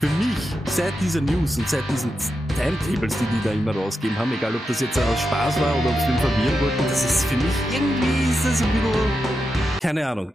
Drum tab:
CC |----------------|----------------|x---------------|--------------x-|
RD |----------------|----------------|--x-x-x-x-x-x-x-|x-x-x-x-x-x-x---|
HH |x-x-x-x-x-x-x-x-|x-x-x-x---------|----------------|----------------|
SD |----o-------o---|----o-----------|----o-------o---|----o-------o---|
BD |--oo----o-------|o-oo------------|o-------o-o---o-|o-------o-o---o-|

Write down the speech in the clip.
für mich, seit dieser News und seit diesen Timetables, die die da immer rausgeben haben, egal ob das jetzt aus Spaß war oder ob sie wem verwirren wollten, das ist für mich irgendwie ist das ein bisschen, keine Ahnung.